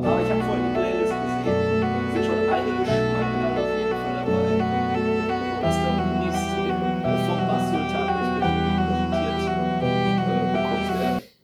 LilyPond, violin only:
\new Staff \with { instrumentName = "Violin" } { \time 4/4 \key b \minor \tempo 4 = 86 a'8 fis'8 a'8 fis'8 a'8 fis'8 a'8 fis'8 | a'8 fis'8 a'8 fis'8 a'8 fis'8 a'8 fis'8 | g'8 fis'8 g'8 fis'8 g'8 fis'8 g'8 fis'8 | g'8 fis'8 g'8 fis'8 g'8 fis'8 g'8 fis'8 | }